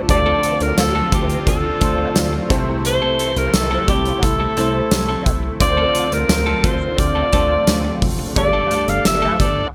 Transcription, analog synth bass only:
0.09 0.34 D2 loud
0.61 0.73 D2 medium
0.78 1.03 D2 loud
1.12 1.37 D2 loud
1.47 1.72 D2 loud
1.82 2.06 D2 loud
2.16 2.41 D2 loud
2.50 3.00 C2 loud
3.37 3.49 C2 loud
3.54 3.79 C2 loud
3.88 4.13 C2 loud
4.23 4.48 C2 loud
4.57 4.82 C2 loud
4.92 5.16 C2 loud
5.26 5.51 C2 medium
5.60 5.85 D2 loud
6.12 6.25 D2 medium
6.29 6.54 D2 loud
6.64 6.89 D2 loud
6.99 7.23 D2 loud
7.33 7.58 D2 loud
7.67 7.92 D2 loud
8.02 8.27 F1 medium
8.36 8.61 G1 loud
8.88 9.00 G1 loud
9.05 9.30 G1 loud
9.40 9.65 G1 loud

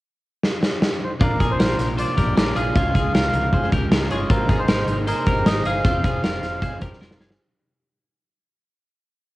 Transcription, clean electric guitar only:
1.21 1.40 D4 medium
1.21 1.40 F4 medium
1.40 1.59 F4 medium
1.40 1.59 G#4 medium
1.59 1.96 F4 medium
1.59 1.96 A#4 medium
1.98 2.18 F4 medium
1.98 2.17 C5 medium
2.17 2.37 G4 medium
2.17 2.36 A#4 medium
2.37 2.55 F4 medium
2.37 2.56 A#4 medium
2.56 2.75 F4 medium
2.56 2.75 G#4 medium
2.76 2.95 C#4 medium
2.76 2.95 F4 medium
2.95 3.14 F4 medium
2.95 3.14 G#4 medium
3.15 3.51 F4 medium
3.15 3.51 A#4 medium
3.54 3.73 G#4 medium
3.54 3.72 C5 medium
3.73 3.92 G4 medium
3.73 3.91 A#4 medium
3.92 4.11 F4 medium
3.92 4.11 A#4 medium
4.11 4.29 F4 medium
4.11 4.30 G#4 medium
4.31 4.50 C4 medium
4.31 4.49 F4 medium
4.50 4.69 F4 medium
4.50 4.68 G#4 medium
4.69 5.06 D#4 medium
4.69 5.05 A#4 medium
5.08 5.27 G#4 medium
5.08 5.27 C5 medium
5.27 5.47 G4 medium
5.27 5.45 A#4 medium
5.46 5.66 D#4 medium
5.46 5.66 A#4 medium
5.66 5.84 F4 medium
5.66 5.85 G#4 medium
5.85 6.05 C4 medium
5.85 6.04 F4 medium
6.05 6.23 F4 medium
6.05 6.23 G#4 medium
6.24 6.60 F4 medium
6.24 6.60 A#4 medium
6.62 6.82 G#4 medium
6.62 6.81 C5 medium
6.82 7.02 G4 medium
6.82 7.00 A#4 medium
7.01 7.20 F4 medium
7.01 7.21 A#4 medium
7.21 7.40 F4 medium
7.21 7.40 G#4 medium

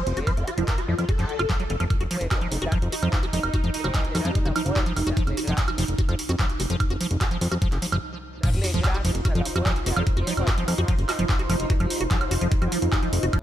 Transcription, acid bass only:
0.17 0.19 F#4 medium
0.27 0.33 F3 medium
0.47 0.50 F#4 medium
0.58 0.64 F3 medium
0.78 0.81 F#4 medium
0.88 0.95 F3 medium
1.09 1.11 F#4 medium
1.19 1.25 F3 medium
1.39 1.42 F4 loud
1.50 1.52 F3 loud
1.60 1.64 F#3 medium
1.70 1.72 D#3 medium
1.80 1.84 F3 medium
2.01 2.03 F#4 medium
2.11 2.17 F3 medium
2.31 2.34 F#4 medium
2.41 2.48 F3 medium
2.62 2.64 F#4 medium
2.72 2.78 F3 medium
2.92 2.95 F#4 medium
3.03 3.09 F3 medium
3.23 3.26 F#4 medium
3.33 3.39 F3 medium
3.54 3.56 F#4 medium
3.64 3.70 F3 medium
3.84 3.87 F#4 medium
3.94 4.01 F3 medium
4.15 4.17 F#4 medium
4.25 4.31 F3 medium
4.45 4.48 F#4 medium
4.56 4.62 F3 medium
4.76 4.79 F#4 medium
4.86 4.93 F3 medium
5.07 5.09 F#4 medium
5.17 5.23 F3 medium
5.37 5.40 F#4 medium
5.47 5.54 F3 medium
5.68 5.70 F#4 medium
5.78 5.84 F3 medium
5.99 6.01 F#4 medium
6.09 6.15 F3 medium
6.29 6.32 F#4 medium
6.39 6.46 F3 medium
6.60 6.62 F#4 medium
6.70 6.76 F3 medium
6.90 6.93 F#4 medium
7.01 7.07 F3 medium
7.21 7.23 F#4 medium
7.31 7.37 F3 medium
7.52 7.54 F#4 medium
7.62 7.68 F3 medium
7.82 7.86 F3 medium
7.92 7.97 F3 medium
8.43 8.50 F3 medium
8.64 8.66 F#4 medium
8.74 8.80 F3 medium
8.94 8.97 F#4 medium
9.05 9.11 F3 medium
9.25 9.28 F#4 medium
9.35 9.42 F3 medium
9.56 9.58 F#4 medium
9.66 9.72 F3 medium
9.86 9.89 F#4 medium
9.96 10.03 F3 medium
10.17 10.19 F#4 medium
10.27 10.33 F3 medium
10.48 10.50 F#4 medium
10.58 10.64 F3 medium
10.78 10.81 F#4 medium
10.88 10.95 F3 medium
11.09 11.11 F#4 medium
11.19 11.25 F3 medium
11.39 11.42 F#4 medium
11.50 11.56 F3 medium
11.70 11.72 F#4 medium
11.80 11.86 F3 medium
12.01 12.03 F#4 medium
12.11 12.17 F3 medium
12.31 12.34 F#4 medium
12.41 12.48 F3 medium
12.62 12.64 F#4 medium
12.72 12.78 F3 medium
12.92 12.95 F#4 medium
13.03 13.09 F3 medium
13.23 13.26 F#4 medium
13.33 13.39 F3 medium

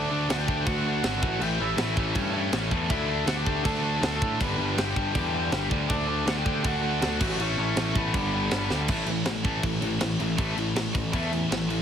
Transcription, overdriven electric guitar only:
0.00 0.27 D4 medium
0.00 0.30 D5 medium
0.30 0.37 F#4 medium
0.30 0.38 F#5 medium
0.38 0.64 G4 medium
0.38 0.64 G5 medium
0.66 1.01 F#4 medium
0.66 1.02 F#5 medium
1.03 1.39 F#4 medium
1.03 1.41 F#5 loud
1.41 1.59 G4 medium
1.41 1.60 G5 loud
1.61 1.95 E4 medium
1.61 1.95 E5 medium
2.16 2.33 C#4 medium
2.16 2.32 C#5 medium
2.34 2.69 C#4 medium
2.34 2.69 C#5 medium
2.89 3.25 E4 medium
2.89 3.28 E5 medium
3.27 3.36 F#4 medium
3.27 3.36 F#5 medium
3.36 3.63 G4 medium
3.36 3.65 G5 loud
3.64 3.99 A4 medium
3.64 4.01 A5 medium
4.03 4.37 A4 medium
4.03 4.37 A5 medium
4.41 4.75 B4 medium
4.41 4.75 B5 medium
4.79 5.13 G4 medium
4.79 5.14 G5 medium
5.15 5.67 G4 medium
5.15 5.67 G5 medium
5.90 6.25 D4 medium
5.90 6.24 D5 loud
6.28 6.32 F#4 medium
6.28 6.32 F#5 loud
6.38 6.63 G4 medium
6.38 6.66 G5 loud
6.66 7.36 F#4 medium
6.66 7.41 F#5 medium
7.41 7.57 C#4 medium
7.41 7.58 C#5 medium
7.59 7.93 C#4 medium
7.59 7.93 C#5 loud
7.98 8.67 B3 medium
7.98 8.67 B4 medium

